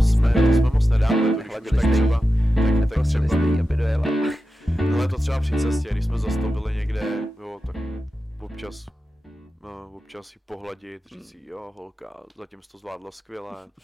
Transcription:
0.00 fingered electric bass A1
0.35 fingered electric bass B1, clean electric guitar A3 C4 E4
0.73 fingered electric bass A1
1.09 clean electric guitar A3 C4 E4
1.71 fingered electric bass B1
1.83 fingered electric bass C2, clean electric guitar A3 C4 E4
2.22 fingered electric bass A1
2.56 clean electric guitar A3 C4 E4
2.96 fingered electric bass D2
3.31 fingered electric bass E2, clean electric guitar A3 D4 F#4
3.70 fingered electric bass D2
4.05 clean electric guitar A3 D4 F#4
4.67 fingered electric bass E2
4.78 fingered electric bass F#2, clean electric guitar A3 D4 F#4
5.17 fingered electric bass D2
5.52 clean electric guitar A3 D4 F#4
5.91 fingered electric bass A1
6.26 fingered electric bass B1, clean electric guitar A3 C4 E4
6.65 fingered electric bass A1
7.01 clean electric guitar A3 C4 E4
7.64 fingered electric bass B1
7.74 fingered electric bass C2, clean electric guitar A3 C4 E4
8.13 fingered electric bass A1
8.50 clean electric guitar A3 C4 E4
8.88 fingered electric bass D2
9.24 fingered electric bass E2, clean electric guitar A3 D4 F#4
9.62 fingered electric bass D2
9.98 clean electric guitar A3 D4 F#4
10.59 fingered electric bass E2
10.73 fingered electric bass F#2, clean electric guitar A3 D4 F#4
11.10 fingered electric bass D2
11.47 clean electric guitar A3 D4 F#4

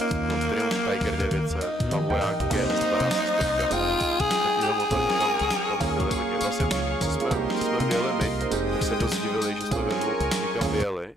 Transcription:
Already playing: grand piano A#3 C#4 F4 A#4
0.00 tenor saxophone A#3, closed hi-hat
0.11 fingered electric bass D#2, kick, closed hi-hat
0.30 snare
0.41 closed hi-hat
0.60 closed hi-hat
0.71 snare, closed hi-hat
1.01 fingered electric bass D#2, kick, snare, open hi-hat
1.20 kick, closed hi-hat
1.31 fingered electric bass D#3, kick, closed hi-hat
1.50 fingered electric bass D#2
1.61 tenor saxophone D#4, closed hi-hat
1.80 fingered electric bass A#2, kick, closed hi-hat
1.91 fingered electric bass D#3, grand piano G4 D#5, closed hi-hat, high tom
2.10 fingered electric bass D#2, grand piano A#4 G5, mid tom
2.21 tenor saxophone D#4, mid tom, open hi-hat
2.40 fingered electric bass B1, grand piano G4 D#5, closed hi-hat, floor tom
2.50 fingered electric bass C2, grand piano A#3 C4 D#4 G4, analog synth pad C5 A#5 D#6, kick, closed hi-hat, crash, tambourine
2.70 snare
2.81 muted fingered electric bass stroke, closed hi-hat
3.00 fingered electric bass C3, closed hi-hat
3.11 snare, closed hi-hat, tambourine
3.41 fingered electric bass C2, kick, open hi-hat, tambourine
3.60 closed hi-hat
3.70 fingered electric bass F1, grand piano G#3 C4 D#4 G5, tenor saxophone F4, analog synth pad G#4 G5, closed hi-hat, tambourine
4.00 kick, closed hi-hat, tambourine
4.20 fingered electric bass C2, tenor saxophone G#4, kick, closed hi-hat
4.31 snare, closed hi-hat, tambourine
4.61 tenor saxophone G#4, closed hi-hat, tambourine
4.80 closed hi-hat
4.91 fingered electric bass A#1, grand piano C4 C#4 F4 G#4, analog synth pad A#4 G#5 C#6, kick, closed hi-hat, tambourine
5.10 snare
5.21 closed hi-hat
5.39 fingered electric bass C#2, closed hi-hat
5.50 snare, closed hi-hat, tambourine
5.80 fingered electric bass D#2, grand piano A#3 C#4 F4 G#4, analog synth pad G#4 F5, kick, open hi-hat, tambourine
6.00 kick, closed hi-hat
6.11 kick, closed hi-hat, tambourine
6.41 muted fingered electric bass stroke, closed hi-hat, tambourine
6.60 fingered electric bass D#2, kick, closed hi-hat
6.71 fingered electric bass C#2, grand piano F4 C#5, snare, closed hi-hat, tambourine
7.01 fingered electric bass D#2, grand piano C#4 A#4, kick, closed hi-hat, tambourine
7.20 grand piano G#3 F4, closed hi-hat
7.31 fingered electric bass C2, grand piano A#3 C4 D#4 G4, analog synth pad A#4 D#5 C6, kick, closed hi-hat, tambourine
7.50 snare
7.61 muted fingered electric bass stroke, closed hi-hat
7.80 fingered electric bass C3, closed hi-hat
7.91 grand piano F4, snare, closed hi-hat, tambourine
8.11 grand piano A#3 G4
8.21 fingered electric bass C2, grand piano A#4, kick, open hi-hat, tambourine
8.41 grand piano D#4 C5, closed hi-hat
8.51 fingered electric bass F1, grand piano G#3 C4 D#4 G4, analog synth pad G#3 G5 D#6, closed hi-hat, tambourine
8.81 muted fingered electric bass stroke, kick, closed hi-hat, tambourine
9.00 fingered electric bass C2, kick, closed hi-hat
9.12 snare, closed hi-hat, tambourine
9.42 closed hi-hat, tambourine
9.61 closed hi-hat
9.71 fingered electric bass A#1, grand piano C4 C#4 F4 G#4, analog synth pad A#4 G#5 C#6, kick, closed hi-hat, tambourine
9.91 snare
10.01 closed hi-hat
10.20 fingered electric bass C#2, closed hi-hat
10.31 snare, closed hi-hat, tambourine
10.61 fingered electric bass D#2, grand piano A#3 C#4 F4 G#4, analog synth pad G#4 F5, kick, snare, open hi-hat, tambourine
10.80 kick, closed hi-hat

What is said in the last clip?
co to bylo, Triumph Tiger 900, hmm. Bavora GS 12 stovka, hmm. Takovéhle motorky tam, tam byly hodně. Vlastně, co jsme, co jsme vyjeli my, tak se dost divili, že jsme ve dvou někam vyjeli.